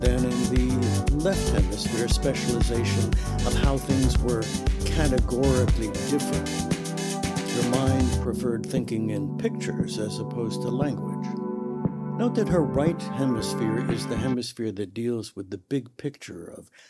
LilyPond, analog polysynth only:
\new Staff \with { instrumentName = "Analog polysynth" } { \time 4/4 \key g \major \tempo 4 = 117 <d g a b fis'>2~ <d g a b fis'>8 <d g a b a'>4 <d g a b fis'>8 | <d g a b fis'>2 <d g a b fis'>2 | <d g a c' g'>2~ <d g a c' g'>8 <d g a c' b'>4 <d g a c' g'>8 | <e g b d' g'>2 <e g b d' g'>8. <e g b d' g'>8. <e g b d' g'>8 |
<d g a b fis'>1~ | <d g a b fis'>1 | <d g a c' g'>1 | }